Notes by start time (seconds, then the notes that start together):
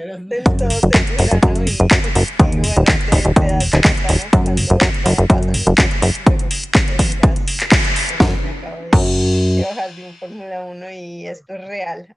0.46 F#2, kick, closed hi-hat
0.59 closed hi-hat
0.70 F#1, open hi-hat
0.83 F#1, closed hi-hat
0.94 F#2, kick, clap, closed hi-hat
1.07 closed hi-hat
1.19 F#1, open hi-hat
1.31 F#1, closed hi-hat
1.43 F#2, kick, closed hi-hat
1.55 closed hi-hat
1.67 F#1, open hi-hat
1.80 F#1, closed hi-hat
1.91 F#2, kick, clap, closed hi-hat
2.04 closed hi-hat
2.15 F#1, open hi-hat
2.28 closed hi-hat
2.39 D#2, kick, closed hi-hat
2.52 closed hi-hat
2.64 D#1, open hi-hat
2.76 D#1, closed hi-hat
2.88 D#2, kick, clap, closed hi-hat
3.01 closed hi-hat
3.12 D#1, kick, open hi-hat
3.25 D#1, closed hi-hat
3.36 D#2, kick, closed hi-hat
3.49 closed hi-hat
3.60 D#1, open hi-hat
3.73 D#1, clap, closed hi-hat
3.84 D#2, kick, clap, open hi-hat
3.97 closed hi-hat
4.09 D#1, open hi-hat
4.22 closed hi-hat
4.33 F#2, kick, closed hi-hat
4.46 closed hi-hat
4.57 F#1, open hi-hat
4.70 F#1, closed hi-hat
4.81 F#2, kick, clap, closed hi-hat
4.94 closed hi-hat
5.06 F#1, open hi-hat
5.18 F#1, closed hi-hat
5.30 F#2, kick, closed hi-hat
5.43 closed hi-hat
5.54 F#1, open hi-hat
5.67 F#1, closed hi-hat
5.78 F#2, kick, clap, closed hi-hat
5.91 closed hi-hat
6.02 F#1, open hi-hat
6.15 closed hi-hat
6.26 kick, closed hi-hat
6.39 closed hi-hat
6.51 open hi-hat
6.63 closed hi-hat
6.75 kick, clap, closed hi-hat
6.88 closed hi-hat
6.99 kick, open hi-hat
7.12 closed hi-hat
7.23 kick, closed hi-hat
7.36 closed hi-hat
7.48 open hi-hat
7.60 clap, closed hi-hat
7.72 kick, clap, open hi-hat
7.85 closed hi-hat
7.96 open hi-hat
8.09 closed hi-hat
8.20 F#2, kick, snare
8.93 F#2, kick, crash